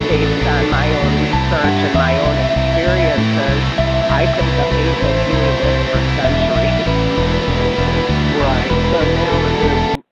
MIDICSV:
0, 0, Header, 1, 4, 480
1, 0, Start_track
1, 0, Key_signature, 1, "minor"
1, 0, Tempo, 614125
1, 1037, Time_signature, 4, 2, 24, 8
1, 7779, End_track
2, 0, Start_track
2, 0, Title_t, "Clean electric guitar"
2, 0, Program_c, 0, 27
2, 34, Note_on_c, 0, 69, 69
2, 95, Note_off_c, 0, 69, 0
2, 102, Note_on_c, 0, 69, 74
2, 164, Note_off_c, 0, 69, 0
2, 170, Note_on_c, 0, 69, 68
2, 220, Note_off_c, 0, 69, 0
2, 224, Note_on_c, 0, 69, 83
2, 285, Note_off_c, 0, 69, 0
2, 292, Note_on_c, 0, 69, 66
2, 348, Note_off_c, 0, 69, 0
2, 351, Note_on_c, 0, 69, 72
2, 408, Note_off_c, 0, 69, 0
2, 411, Note_on_c, 0, 69, 62
2, 473, Note_off_c, 0, 69, 0
2, 479, Note_on_c, 0, 69, 72
2, 541, Note_off_c, 0, 69, 0
2, 1040, Note_on_c, 0, 81, 115
2, 1279, Note_off_c, 0, 81, 0
2, 1282, Note_on_c, 0, 78, 101
2, 1520, Note_off_c, 0, 78, 0
2, 1523, Note_on_c, 0, 76, 97
2, 1754, Note_off_c, 0, 76, 0
2, 1763, Note_on_c, 0, 76, 90
2, 1826, Note_off_c, 0, 76, 0
2, 1830, Note_on_c, 0, 76, 74
2, 1889, Note_off_c, 0, 76, 0
2, 1892, Note_on_c, 0, 76, 84
2, 1942, Note_off_c, 0, 76, 0
2, 1945, Note_on_c, 0, 76, 70
2, 2005, Note_off_c, 0, 76, 0
2, 2008, Note_on_c, 0, 76, 91
2, 2070, Note_off_c, 0, 76, 0
2, 2080, Note_on_c, 0, 76, 80
2, 2131, Note_off_c, 0, 76, 0
2, 2134, Note_on_c, 0, 76, 92
2, 2197, Note_off_c, 0, 76, 0
2, 2206, Note_on_c, 0, 76, 70
2, 2262, Note_off_c, 0, 76, 0
2, 2265, Note_on_c, 0, 76, 84
2, 2325, Note_off_c, 0, 76, 0
2, 2328, Note_on_c, 0, 76, 65
2, 2375, Note_off_c, 0, 76, 0
2, 2378, Note_on_c, 0, 76, 79
2, 2440, Note_off_c, 0, 76, 0
2, 2954, Note_on_c, 0, 76, 125
2, 3008, Note_off_c, 0, 76, 0
2, 3011, Note_on_c, 0, 76, 99
2, 3073, Note_off_c, 0, 76, 0
2, 3078, Note_on_c, 0, 76, 119
2, 3136, Note_off_c, 0, 76, 0
2, 3139, Note_on_c, 0, 76, 100
2, 3200, Note_off_c, 0, 76, 0
2, 3203, Note_on_c, 0, 76, 113
2, 3261, Note_off_c, 0, 76, 0
2, 3264, Note_on_c, 0, 76, 96
2, 3326, Note_off_c, 0, 76, 0
2, 3329, Note_on_c, 0, 76, 111
2, 3391, Note_off_c, 0, 76, 0
2, 3394, Note_on_c, 0, 76, 88
2, 3423, Note_off_c, 0, 76, 0
2, 3426, Note_on_c, 0, 71, 108
2, 3487, Note_off_c, 0, 71, 0
2, 3490, Note_on_c, 0, 71, 83
2, 3549, Note_off_c, 0, 71, 0
2, 3552, Note_on_c, 0, 71, 93
2, 3611, Note_off_c, 0, 71, 0
2, 3614, Note_on_c, 0, 71, 88
2, 3675, Note_off_c, 0, 71, 0
2, 3679, Note_on_c, 0, 71, 101
2, 3736, Note_off_c, 0, 71, 0
2, 3739, Note_on_c, 0, 71, 85
2, 3795, Note_off_c, 0, 71, 0
2, 3798, Note_on_c, 0, 71, 88
2, 3856, Note_off_c, 0, 71, 0
2, 3859, Note_on_c, 0, 71, 75
2, 3908, Note_off_c, 0, 71, 0
2, 3911, Note_on_c, 0, 72, 90
2, 3968, Note_off_c, 0, 72, 0
2, 3972, Note_on_c, 0, 72, 68
2, 4020, Note_off_c, 0, 72, 0
2, 4023, Note_on_c, 0, 72, 78
2, 4080, Note_off_c, 0, 72, 0
2, 4086, Note_on_c, 0, 72, 65
2, 4142, Note_off_c, 0, 72, 0
2, 4145, Note_on_c, 0, 72, 79
2, 4195, Note_off_c, 0, 72, 0
2, 4198, Note_on_c, 0, 72, 66
2, 4256, Note_off_c, 0, 72, 0
2, 4260, Note_on_c, 0, 72, 82
2, 4307, Note_off_c, 0, 72, 0
2, 4310, Note_on_c, 0, 72, 65
2, 4368, Note_off_c, 0, 72, 0
2, 4374, Note_on_c, 0, 72, 80
2, 4426, Note_off_c, 0, 72, 0
2, 4430, Note_on_c, 0, 72, 65
2, 4486, Note_off_c, 0, 72, 0
2, 4489, Note_on_c, 0, 72, 69
2, 4546, Note_off_c, 0, 72, 0
2, 4552, Note_on_c, 0, 72, 63
2, 4610, Note_off_c, 0, 72, 0
2, 4880, Note_on_c, 0, 76, 122
2, 4936, Note_off_c, 0, 76, 0
2, 4939, Note_on_c, 0, 76, 98
2, 5000, Note_off_c, 0, 76, 0
2, 5004, Note_on_c, 0, 76, 117
2, 5065, Note_off_c, 0, 76, 0
2, 5074, Note_on_c, 0, 76, 96
2, 5124, Note_off_c, 0, 76, 0
2, 5127, Note_on_c, 0, 76, 115
2, 5185, Note_off_c, 0, 76, 0
2, 5188, Note_on_c, 0, 76, 101
2, 5244, Note_off_c, 0, 76, 0
2, 5248, Note_on_c, 0, 76, 112
2, 5306, Note_off_c, 0, 76, 0
2, 5309, Note_on_c, 0, 76, 86
2, 5365, Note_off_c, 0, 76, 0
2, 5368, Note_on_c, 0, 71, 93
2, 5599, Note_off_c, 0, 71, 0
2, 5609, Note_on_c, 0, 71, 90
2, 5670, Note_off_c, 0, 71, 0
2, 5673, Note_on_c, 0, 71, 59
2, 5732, Note_off_c, 0, 71, 0
2, 5736, Note_on_c, 0, 71, 71
2, 5791, Note_off_c, 0, 71, 0
2, 5794, Note_on_c, 0, 71, 70
2, 5852, Note_off_c, 0, 71, 0
2, 5855, Note_on_c, 0, 71, 82
2, 5912, Note_off_c, 0, 71, 0
2, 5915, Note_on_c, 0, 71, 67
2, 5976, Note_off_c, 0, 71, 0
2, 5979, Note_on_c, 0, 71, 83
2, 6041, Note_off_c, 0, 71, 0
2, 6048, Note_on_c, 0, 71, 65
2, 6100, Note_off_c, 0, 71, 0
2, 6103, Note_on_c, 0, 71, 73
2, 6154, Note_off_c, 0, 71, 0
2, 6157, Note_on_c, 0, 71, 64
2, 6219, Note_off_c, 0, 71, 0
2, 6223, Note_on_c, 0, 71, 66
2, 6285, Note_off_c, 0, 71, 0
2, 6797, Note_on_c, 0, 71, 119
2, 6849, Note_off_c, 0, 71, 0
2, 6852, Note_on_c, 0, 71, 89
2, 6909, Note_off_c, 0, 71, 0
2, 6912, Note_on_c, 0, 71, 117
2, 6974, Note_off_c, 0, 71, 0
2, 6986, Note_on_c, 0, 71, 100
2, 7034, Note_off_c, 0, 71, 0
2, 7037, Note_on_c, 0, 71, 122
2, 7099, Note_off_c, 0, 71, 0
2, 7104, Note_on_c, 0, 71, 98
2, 7163, Note_off_c, 0, 71, 0
2, 7166, Note_on_c, 0, 71, 105
2, 7226, Note_off_c, 0, 71, 0
2, 7229, Note_on_c, 0, 71, 95
2, 7262, Note_off_c, 0, 71, 0
2, 7265, Note_on_c, 0, 69, 110
2, 7494, Note_off_c, 0, 69, 0
2, 7504, Note_on_c, 0, 69, 94
2, 7561, Note_off_c, 0, 69, 0
2, 7565, Note_on_c, 0, 69, 71
2, 7614, Note_off_c, 0, 69, 0
2, 7617, Note_on_c, 0, 69, 78
2, 7675, Note_off_c, 0, 69, 0
2, 7679, Note_on_c, 0, 69, 69
2, 7726, Note_off_c, 0, 69, 0
2, 7729, Note_on_c, 0, 69, 85
2, 7779, Note_off_c, 0, 69, 0
2, 7779, End_track
3, 0, Start_track
3, 0, Title_t, "Overdriven electric guitar"
3, 0, Program_c, 1, 29
3, 0, Note_on_c, 1, 47, 85
3, 0, Note_on_c, 1, 54, 64
3, 0, Note_on_c, 1, 59, 65
3, 0, Note_on_c, 1, 62, 77
3, 182, Note_off_c, 1, 62, 0
3, 192, Note_on_c, 1, 62, 79
3, 198, Note_off_c, 1, 47, 0
3, 198, Note_off_c, 1, 54, 0
3, 198, Note_off_c, 1, 59, 0
3, 201, Note_on_c, 1, 59, 74
3, 208, Note_on_c, 1, 54, 66
3, 303, Note_off_c, 1, 54, 0
3, 308, Note_on_c, 1, 47, 77
3, 312, Note_on_c, 1, 54, 83
3, 313, Note_off_c, 1, 62, 0
3, 315, Note_off_c, 1, 59, 0
3, 318, Note_on_c, 1, 59, 86
3, 322, Note_on_c, 1, 62, 98
3, 418, Note_off_c, 1, 62, 0
3, 427, Note_on_c, 1, 62, 75
3, 432, Note_off_c, 1, 59, 0
3, 433, Note_off_c, 1, 54, 0
3, 435, Note_on_c, 1, 59, 70
3, 443, Note_on_c, 1, 54, 64
3, 544, Note_off_c, 1, 47, 0
3, 551, Note_off_c, 1, 54, 0
3, 553, Note_on_c, 1, 47, 94
3, 559, Note_off_c, 1, 59, 0
3, 559, Note_off_c, 1, 62, 0
3, 560, Note_on_c, 1, 54, 104
3, 563, Note_on_c, 1, 59, 112
3, 568, Note_on_c, 1, 62, 113
3, 664, Note_off_c, 1, 62, 0
3, 674, Note_on_c, 1, 62, 75
3, 680, Note_off_c, 1, 54, 0
3, 680, Note_off_c, 1, 59, 0
3, 683, Note_on_c, 1, 59, 63
3, 690, Note_on_c, 1, 54, 67
3, 905, Note_off_c, 1, 62, 0
3, 914, Note_on_c, 1, 62, 84
3, 916, Note_off_c, 1, 47, 0
3, 917, Note_off_c, 1, 59, 0
3, 920, Note_off_c, 1, 54, 0
3, 920, Note_on_c, 1, 59, 73
3, 929, Note_on_c, 1, 54, 66
3, 1021, Note_off_c, 1, 62, 0
3, 1029, Note_off_c, 1, 54, 0
3, 1030, Note_on_c, 1, 48, 109
3, 1034, Note_on_c, 1, 52, 119
3, 1035, Note_off_c, 1, 59, 0
3, 1038, Note_on_c, 1, 57, 108
3, 1041, Note_on_c, 1, 64, 119
3, 1267, Note_off_c, 1, 48, 0
3, 1270, Note_on_c, 1, 48, 91
3, 1271, Note_off_c, 1, 52, 0
3, 1275, Note_on_c, 1, 52, 86
3, 1277, Note_off_c, 1, 57, 0
3, 1280, Note_off_c, 1, 64, 0
3, 1280, Note_on_c, 1, 57, 80
3, 1283, Note_on_c, 1, 64, 81
3, 1391, Note_off_c, 1, 64, 0
3, 1394, Note_on_c, 1, 64, 88
3, 1398, Note_off_c, 1, 57, 0
3, 1401, Note_on_c, 1, 57, 80
3, 1405, Note_off_c, 1, 52, 0
3, 1408, Note_on_c, 1, 52, 64
3, 1509, Note_off_c, 1, 48, 0
3, 1513, Note_on_c, 1, 48, 100
3, 1517, Note_off_c, 1, 52, 0
3, 1521, Note_off_c, 1, 57, 0
3, 1521, Note_on_c, 1, 52, 97
3, 1523, Note_off_c, 1, 64, 0
3, 1525, Note_on_c, 1, 57, 105
3, 1526, Note_on_c, 1, 64, 115
3, 1754, Note_off_c, 1, 48, 0
3, 1757, Note_on_c, 1, 48, 90
3, 1759, Note_off_c, 1, 52, 0
3, 1762, Note_on_c, 1, 52, 94
3, 1765, Note_off_c, 1, 57, 0
3, 1768, Note_off_c, 1, 64, 0
3, 1768, Note_on_c, 1, 57, 93
3, 1771, Note_on_c, 1, 64, 96
3, 1872, Note_off_c, 1, 64, 0
3, 1873, Note_off_c, 1, 57, 0
3, 1875, Note_on_c, 1, 64, 76
3, 1882, Note_on_c, 1, 57, 76
3, 1886, Note_off_c, 1, 52, 0
3, 1889, Note_on_c, 1, 52, 62
3, 2113, Note_off_c, 1, 64, 0
3, 2115, Note_off_c, 1, 57, 0
3, 2116, Note_on_c, 1, 64, 80
3, 2118, Note_off_c, 1, 48, 0
3, 2125, Note_on_c, 1, 57, 75
3, 2128, Note_off_c, 1, 52, 0
3, 2131, Note_on_c, 1, 52, 68
3, 2236, Note_on_c, 1, 48, 76
3, 2237, Note_off_c, 1, 57, 0
3, 2240, Note_off_c, 1, 52, 0
3, 2243, Note_on_c, 1, 52, 99
3, 2246, Note_off_c, 1, 64, 0
3, 2247, Note_on_c, 1, 57, 84
3, 2249, Note_on_c, 1, 64, 89
3, 2357, Note_off_c, 1, 64, 0
3, 2359, Note_off_c, 1, 57, 0
3, 2360, Note_on_c, 1, 64, 75
3, 2369, Note_on_c, 1, 57, 79
3, 2372, Note_off_c, 1, 52, 0
3, 2375, Note_on_c, 1, 52, 61
3, 2468, Note_off_c, 1, 48, 0
3, 2477, Note_on_c, 1, 48, 98
3, 2479, Note_off_c, 1, 57, 0
3, 2481, Note_off_c, 1, 52, 0
3, 2484, Note_on_c, 1, 52, 98
3, 2489, Note_off_c, 1, 64, 0
3, 2489, Note_on_c, 1, 57, 110
3, 2493, Note_on_c, 1, 64, 110
3, 2600, Note_off_c, 1, 64, 0
3, 2601, Note_off_c, 1, 57, 0
3, 2603, Note_on_c, 1, 64, 77
3, 2610, Note_on_c, 1, 57, 69
3, 2616, Note_off_c, 1, 52, 0
3, 2620, Note_on_c, 1, 52, 60
3, 2837, Note_off_c, 1, 64, 0
3, 2838, Note_off_c, 1, 48, 0
3, 2840, Note_on_c, 1, 64, 80
3, 2841, Note_off_c, 1, 57, 0
3, 2851, Note_on_c, 1, 57, 72
3, 2854, Note_off_c, 1, 52, 0
3, 2857, Note_on_c, 1, 52, 72
3, 2957, Note_on_c, 1, 48, 107
3, 2961, Note_off_c, 1, 52, 0
3, 2962, Note_off_c, 1, 57, 0
3, 2964, Note_on_c, 1, 52, 98
3, 2971, Note_off_c, 1, 64, 0
3, 2971, Note_on_c, 1, 57, 115
3, 2974, Note_on_c, 1, 64, 116
3, 3191, Note_off_c, 1, 48, 0
3, 3200, Note_on_c, 1, 48, 87
3, 3201, Note_off_c, 1, 52, 0
3, 3201, Note_off_c, 1, 57, 0
3, 3204, Note_on_c, 1, 52, 90
3, 3210, Note_off_c, 1, 64, 0
3, 3211, Note_on_c, 1, 57, 83
3, 3213, Note_on_c, 1, 64, 92
3, 3316, Note_off_c, 1, 64, 0
3, 3317, Note_off_c, 1, 57, 0
3, 3319, Note_on_c, 1, 64, 79
3, 3326, Note_on_c, 1, 57, 71
3, 3332, Note_off_c, 1, 52, 0
3, 3335, Note_on_c, 1, 52, 64
3, 3422, Note_off_c, 1, 48, 0
3, 3431, Note_on_c, 1, 48, 105
3, 3436, Note_off_c, 1, 52, 0
3, 3436, Note_off_c, 1, 57, 0
3, 3439, Note_on_c, 1, 52, 101
3, 3445, Note_on_c, 1, 57, 110
3, 3446, Note_off_c, 1, 64, 0
3, 3449, Note_on_c, 1, 64, 106
3, 3663, Note_off_c, 1, 48, 0
3, 3672, Note_on_c, 1, 48, 78
3, 3674, Note_off_c, 1, 57, 0
3, 3675, Note_off_c, 1, 52, 0
3, 3678, Note_on_c, 1, 52, 80
3, 3683, Note_on_c, 1, 57, 94
3, 3684, Note_off_c, 1, 64, 0
3, 3687, Note_on_c, 1, 64, 96
3, 3790, Note_off_c, 1, 64, 0
3, 3792, Note_off_c, 1, 57, 0
3, 3793, Note_on_c, 1, 64, 73
3, 3801, Note_on_c, 1, 57, 64
3, 3804, Note_off_c, 1, 52, 0
3, 3807, Note_on_c, 1, 52, 65
3, 4035, Note_off_c, 1, 48, 0
3, 4035, Note_off_c, 1, 64, 0
3, 4038, Note_off_c, 1, 57, 0
3, 4039, Note_on_c, 1, 64, 77
3, 4047, Note_on_c, 1, 57, 68
3, 4052, Note_off_c, 1, 52, 0
3, 4055, Note_on_c, 1, 52, 67
3, 4154, Note_off_c, 1, 57, 0
3, 4154, Note_on_c, 1, 48, 80
3, 4159, Note_off_c, 1, 52, 0
3, 4162, Note_on_c, 1, 52, 89
3, 4163, Note_on_c, 1, 57, 93
3, 4166, Note_off_c, 1, 64, 0
3, 4169, Note_on_c, 1, 64, 85
3, 4276, Note_off_c, 1, 57, 0
3, 4276, Note_off_c, 1, 64, 0
3, 4279, Note_on_c, 1, 64, 81
3, 4286, Note_on_c, 1, 57, 72
3, 4289, Note_off_c, 1, 52, 0
3, 4292, Note_on_c, 1, 52, 63
3, 4384, Note_off_c, 1, 48, 0
3, 4394, Note_on_c, 1, 48, 87
3, 4399, Note_off_c, 1, 52, 0
3, 4399, Note_off_c, 1, 57, 0
3, 4402, Note_on_c, 1, 52, 102
3, 4407, Note_off_c, 1, 64, 0
3, 4408, Note_on_c, 1, 57, 104
3, 4410, Note_on_c, 1, 64, 92
3, 4510, Note_off_c, 1, 64, 0
3, 4513, Note_off_c, 1, 57, 0
3, 4513, Note_on_c, 1, 64, 73
3, 4523, Note_off_c, 1, 52, 0
3, 4523, Note_on_c, 1, 57, 66
3, 4526, Note_on_c, 1, 52, 61
3, 4750, Note_off_c, 1, 64, 0
3, 4751, Note_off_c, 1, 57, 0
3, 4753, Note_on_c, 1, 64, 80
3, 4756, Note_off_c, 1, 48, 0
3, 4761, Note_on_c, 1, 57, 68
3, 4765, Note_off_c, 1, 52, 0
3, 4768, Note_on_c, 1, 52, 70
3, 4865, Note_off_c, 1, 57, 0
3, 4873, Note_off_c, 1, 52, 0
3, 4873, Note_on_c, 1, 52, 96
3, 4881, Note_on_c, 1, 55, 115
3, 4885, Note_on_c, 1, 59, 100
3, 4887, Note_off_c, 1, 64, 0
3, 4890, Note_on_c, 1, 64, 102
3, 5110, Note_off_c, 1, 52, 0
3, 5113, Note_on_c, 1, 52, 84
3, 5115, Note_off_c, 1, 55, 0
3, 5118, Note_on_c, 1, 55, 88
3, 5120, Note_off_c, 1, 59, 0
3, 5123, Note_on_c, 1, 59, 83
3, 5127, Note_off_c, 1, 64, 0
3, 5130, Note_on_c, 1, 64, 85
3, 5230, Note_off_c, 1, 64, 0
3, 5233, Note_on_c, 1, 64, 70
3, 5238, Note_off_c, 1, 59, 0
3, 5241, Note_on_c, 1, 59, 71
3, 5243, Note_off_c, 1, 55, 0
3, 5246, Note_on_c, 1, 55, 63
3, 5350, Note_off_c, 1, 52, 0
3, 5353, Note_on_c, 1, 52, 105
3, 5354, Note_off_c, 1, 55, 0
3, 5357, Note_on_c, 1, 55, 98
3, 5359, Note_off_c, 1, 59, 0
3, 5362, Note_on_c, 1, 59, 99
3, 5363, Note_off_c, 1, 64, 0
3, 5366, Note_on_c, 1, 64, 101
3, 5591, Note_off_c, 1, 52, 0
3, 5594, Note_on_c, 1, 52, 87
3, 5597, Note_off_c, 1, 55, 0
3, 5600, Note_on_c, 1, 55, 77
3, 5603, Note_off_c, 1, 59, 0
3, 5604, Note_off_c, 1, 64, 0
3, 5606, Note_on_c, 1, 59, 82
3, 5607, Note_on_c, 1, 64, 101
3, 5709, Note_off_c, 1, 64, 0
3, 5712, Note_on_c, 1, 64, 70
3, 5713, Note_off_c, 1, 59, 0
3, 5720, Note_off_c, 1, 55, 0
3, 5723, Note_on_c, 1, 59, 70
3, 5730, Note_on_c, 1, 55, 60
3, 5943, Note_off_c, 1, 64, 0
3, 5946, Note_off_c, 1, 59, 0
3, 5946, Note_on_c, 1, 64, 77
3, 5953, Note_off_c, 1, 55, 0
3, 5955, Note_on_c, 1, 59, 76
3, 5963, Note_on_c, 1, 55, 66
3, 6066, Note_off_c, 1, 55, 0
3, 6067, Note_off_c, 1, 52, 0
3, 6070, Note_on_c, 1, 52, 79
3, 6073, Note_off_c, 1, 59, 0
3, 6075, Note_on_c, 1, 55, 76
3, 6082, Note_off_c, 1, 64, 0
3, 6082, Note_on_c, 1, 59, 84
3, 6085, Note_on_c, 1, 64, 87
3, 6184, Note_off_c, 1, 64, 0
3, 6186, Note_off_c, 1, 59, 0
3, 6187, Note_on_c, 1, 64, 82
3, 6194, Note_off_c, 1, 55, 0
3, 6196, Note_on_c, 1, 59, 72
3, 6203, Note_on_c, 1, 55, 65
3, 6297, Note_off_c, 1, 52, 0
3, 6297, Note_off_c, 1, 55, 0
3, 6301, Note_off_c, 1, 59, 0
3, 6301, Note_on_c, 1, 52, 96
3, 6306, Note_on_c, 1, 55, 94
3, 6310, Note_on_c, 1, 59, 104
3, 6311, Note_off_c, 1, 64, 0
3, 6314, Note_on_c, 1, 64, 105
3, 6423, Note_off_c, 1, 64, 0
3, 6426, Note_on_c, 1, 64, 70
3, 6427, Note_off_c, 1, 59, 0
3, 6433, Note_off_c, 1, 55, 0
3, 6436, Note_on_c, 1, 59, 72
3, 6442, Note_on_c, 1, 55, 66
3, 6664, Note_off_c, 1, 64, 0
3, 6666, Note_off_c, 1, 59, 0
3, 6667, Note_on_c, 1, 64, 88
3, 6672, Note_off_c, 1, 55, 0
3, 6675, Note_on_c, 1, 59, 81
3, 6681, Note_on_c, 1, 55, 72
3, 6784, Note_off_c, 1, 52, 0
3, 6784, Note_off_c, 1, 55, 0
3, 6787, Note_off_c, 1, 59, 0
3, 6787, Note_on_c, 1, 52, 98
3, 6793, Note_on_c, 1, 55, 105
3, 6796, Note_on_c, 1, 59, 108
3, 6797, Note_off_c, 1, 64, 0
3, 6800, Note_on_c, 1, 64, 112
3, 7018, Note_off_c, 1, 52, 0
3, 7020, Note_off_c, 1, 55, 0
3, 7022, Note_on_c, 1, 52, 80
3, 7024, Note_off_c, 1, 59, 0
3, 7029, Note_on_c, 1, 55, 84
3, 7033, Note_on_c, 1, 59, 82
3, 7035, Note_off_c, 1, 64, 0
3, 7038, Note_on_c, 1, 64, 96
3, 7143, Note_off_c, 1, 59, 0
3, 7143, Note_off_c, 1, 64, 0
3, 7146, Note_on_c, 1, 64, 80
3, 7150, Note_off_c, 1, 55, 0
3, 7152, Note_on_c, 1, 59, 70
3, 7160, Note_on_c, 1, 55, 62
3, 7262, Note_off_c, 1, 55, 0
3, 7264, Note_off_c, 1, 52, 0
3, 7267, Note_on_c, 1, 52, 105
3, 7268, Note_off_c, 1, 59, 0
3, 7272, Note_on_c, 1, 55, 100
3, 7277, Note_off_c, 1, 64, 0
3, 7277, Note_on_c, 1, 59, 106
3, 7280, Note_on_c, 1, 64, 109
3, 7503, Note_off_c, 1, 52, 0
3, 7503, Note_off_c, 1, 55, 0
3, 7506, Note_on_c, 1, 52, 81
3, 7507, Note_off_c, 1, 59, 0
3, 7512, Note_on_c, 1, 55, 88
3, 7516, Note_on_c, 1, 59, 91
3, 7517, Note_off_c, 1, 64, 0
3, 7520, Note_on_c, 1, 64, 98
3, 7626, Note_off_c, 1, 64, 0
3, 7628, Note_off_c, 1, 59, 0
3, 7630, Note_on_c, 1, 64, 81
3, 7635, Note_off_c, 1, 55, 0
3, 7637, Note_on_c, 1, 59, 73
3, 7644, Note_on_c, 1, 55, 63
3, 7779, Note_off_c, 1, 52, 0
3, 7779, Note_off_c, 1, 55, 0
3, 7779, Note_off_c, 1, 59, 0
3, 7779, Note_off_c, 1, 64, 0
3, 7779, End_track
4, 0, Start_track
4, 0, Title_t, "Fingered electric bass"
4, 0, Program_c, 2, 33
4, 77, Note_on_c, 2, 33, 92
4, 235, Note_off_c, 2, 33, 0
4, 319, Note_on_c, 2, 35, 92
4, 477, Note_off_c, 2, 35, 0
4, 559, Note_on_c, 2, 35, 94
4, 717, Note_off_c, 2, 35, 0
4, 797, Note_on_c, 2, 38, 98
4, 955, Note_off_c, 2, 38, 0
4, 1040, Note_on_c, 2, 36, 98
4, 1197, Note_off_c, 2, 36, 0
4, 1279, Note_on_c, 2, 43, 104
4, 1437, Note_off_c, 2, 43, 0
4, 1515, Note_on_c, 2, 40, 103
4, 1674, Note_off_c, 2, 40, 0
4, 1755, Note_on_c, 2, 36, 101
4, 1915, Note_off_c, 2, 36, 0
4, 1998, Note_on_c, 2, 36, 99
4, 2156, Note_off_c, 2, 36, 0
4, 2237, Note_on_c, 2, 36, 89
4, 2396, Note_off_c, 2, 36, 0
4, 2478, Note_on_c, 2, 45, 97
4, 2636, Note_off_c, 2, 45, 0
4, 2717, Note_on_c, 2, 36, 99
4, 2876, Note_off_c, 2, 36, 0
4, 2957, Note_on_c, 2, 36, 103
4, 3116, Note_off_c, 2, 36, 0
4, 3199, Note_on_c, 2, 36, 99
4, 3357, Note_off_c, 2, 36, 0
4, 3441, Note_on_c, 2, 36, 97
4, 3598, Note_off_c, 2, 36, 0
4, 3681, Note_on_c, 2, 36, 98
4, 3838, Note_off_c, 2, 36, 0
4, 3921, Note_on_c, 2, 33, 94
4, 4079, Note_off_c, 2, 33, 0
4, 4160, Note_on_c, 2, 36, 93
4, 4317, Note_off_c, 2, 36, 0
4, 4397, Note_on_c, 2, 36, 92
4, 4556, Note_off_c, 2, 36, 0
4, 4641, Note_on_c, 2, 36, 92
4, 4798, Note_off_c, 2, 36, 0
4, 4878, Note_on_c, 2, 28, 98
4, 5036, Note_off_c, 2, 28, 0
4, 5120, Note_on_c, 2, 35, 105
4, 5277, Note_off_c, 2, 35, 0
4, 5359, Note_on_c, 2, 33, 92
4, 5517, Note_off_c, 2, 33, 0
4, 5603, Note_on_c, 2, 28, 91
4, 5759, Note_off_c, 2, 28, 0
4, 5840, Note_on_c, 2, 28, 91
4, 5997, Note_off_c, 2, 28, 0
4, 6078, Note_on_c, 2, 28, 90
4, 6236, Note_off_c, 2, 28, 0
4, 6321, Note_on_c, 2, 38, 97
4, 6478, Note_off_c, 2, 38, 0
4, 6562, Note_on_c, 2, 28, 91
4, 6718, Note_off_c, 2, 28, 0
4, 6802, Note_on_c, 2, 28, 101
4, 6958, Note_off_c, 2, 28, 0
4, 7038, Note_on_c, 2, 28, 98
4, 7195, Note_off_c, 2, 28, 0
4, 7280, Note_on_c, 2, 28, 102
4, 7436, Note_off_c, 2, 28, 0
4, 7522, Note_on_c, 2, 28, 104
4, 7678, Note_off_c, 2, 28, 0
4, 7779, End_track
0, 0, End_of_file